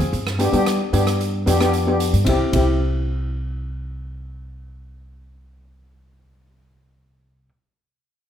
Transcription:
Already playing: C4 F4 G#4
0.00 F2, closed hi-hat
0.13 G2, closed hi-hat
0.27 cross-stick
0.39 B3 D4 G4, closed hi-hat
0.52 G3 B3 D4 G4, closed hi-hat
0.66 cross-stick, closed hi-hat
0.93 G2 B3 D4 G4, closed hi-hat
1.07 cross-stick, closed hi-hat
1.21 closed hi-hat
1.46 F2 B3 D4 G4, closed hi-hat
1.60 B3 D4 G4, cross-stick, closed hi-hat
1.73 closed hi-hat
1.87 B3 D4 G4
2.00 closed hi-hat
2.13 G2, closed hi-hat
2.25 C2 C4 E4, kick, ride
2.29 G4
2.52 C2 C4 E4, kick, ride
2.56 G4

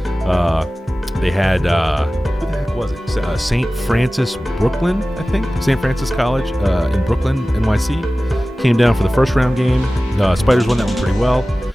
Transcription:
0.05 A1 G3 C4 E4 A4, cross-stick, shaker
0.20 E5, shaker
0.33 D5, cross-stick, shaker
0.48 kick, shaker
0.61 C5, shaker
0.76 shaker
0.87 E1 G3 C4 E4 A4, kick, shaker
1.03 cross-stick, shaker
1.15 G1 G3 C4 E4 A4, kick, high tom, shaker
1.31 shaker
1.43 A1 B4, mid tom, shaker
1.57 G1 G3 C4 E4 A4, mid tom, shaker
1.69 A4, mid tom, shaker
1.85 A1, shaker
1.97 G3 C4 E4 A4 C5, floor tom, shaker
2.13 F#1 C5, floor tom, shaker
2.25 G1 G3 D4 F#4 B4, kick, cross-stick, high agogo, shaker
2.40 E5, shaker
2.53 D5, cross-stick, shaker
2.68 A1, kick, high agogo, shaker
2.81 B4, shaker
2.96 high agogo, shaker
3.08 G1 G3 D4 F#4 B4, kick, shaker
3.23 cross-stick, high agogo, shaker
3.35 G3 D4 F#4 B4, kick, shaker
3.51 shaker
3.63 F#1 A4, cross-stick, high agogo
3.78 G3 D4 F#4 B4, shaker
3.89 G4, kick, cross-stick, high agogo, low woodblock, shaker
4.06 shaker
4.18 G3 D4 F#4 B4, high agogo
4.33 B4, shaker
4.45 F1 F3 C4 E4 A4, cross-stick, high agogo, shaker
4.60 E5, shaker
4.73 D5, cross-stick, shaker
4.88 E1, high agogo, shaker
5.01 C5, shaker
5.16 high agogo, shaker
5.28 G1 F3 C4 E4 A4, kick, shaker
5.43 cross-stick, high agogo, shaker
5.55 F3 C4 E4 A4, kick, shaker
5.72 shaker
5.83 F1 B4, cross-stick, high agogo
5.98 F3 C4 E4 A4, shaker
6.09 A4, cross-stick, high agogo, low woodblock, shaker
6.26 F1, shaker
6.38 F3 C4 E4 A4 C5, high agogo
6.53 B1 C5, shaker
6.65 C2 G3 C4 E4 B4, kick, cross-stick, high agogo, shaker
6.81 D5, shaker
6.93 C5, cross-stick, shaker
7.08 D2, kick, high agogo, shaker
7.21 B4, shaker
7.36 high agogo, shaker
7.48 C2 G3 C4 E4 B4, kick, shaker
7.64 cross-stick, high agogo, shaker
7.75 G3 C4 E4 B4, kick, shaker
7.92 shaker
8.03 B1 A4, cross-stick, high agogo
8.18 G3 C4 E4 B4, shaker
8.30 G4, kick, cross-stick, high agogo, low woodblock, shaker
8.46 shaker
8.58 G3 C4 E4 B4, high agogo
8.74 B4, shaker
8.85 A1 G3 A3 C4 E4 A4, cross-stick, noise sweep, high agogo, shaker
9.01 E5, shaker
9.14 D5, cross-stick, shaker
9.28 G1, kick, high agogo, shaker
9.42 C5, shaker
9.56 high agogo, shaker
9.68 B1 G3 C4 E4 A4, kick, shaker
9.84 cross-stick, high agogo, shaker
9.96 G3 C4 E4 A4, kick, shaker
10.11 mid tom, shaker
10.23 A1 B4, cross-stick, mid tom, high agogo, shaker
10.38 A1 G3 C4 E4 A4, mid tom, shaker
10.50 A4, snare, high agogo, low woodblock, shaker
10.60 snare
10.66 G1, snare, shaker
10.78 F#1 G3 C4 E4 A4 C5, snare, high agogo, shaker
10.88 snare
10.94 C5, snare, shaker
11.06 G1 G3 D4 F#4 B4, kick, cross-stick, crash, impact, high agogo, shaker
11.21 E5, shaker
11.34 D5, cross-stick, shaker
11.49 F#1, kick, high agogo, shaker
11.62 B4, shaker

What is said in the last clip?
Uh, they had uh, who the heck was it? Uh, St. Francis Brooklyn, I think. St. Francis College uh, in Brooklyn, NYC, came down for the first round game. Uh, Spiders won that one pretty well.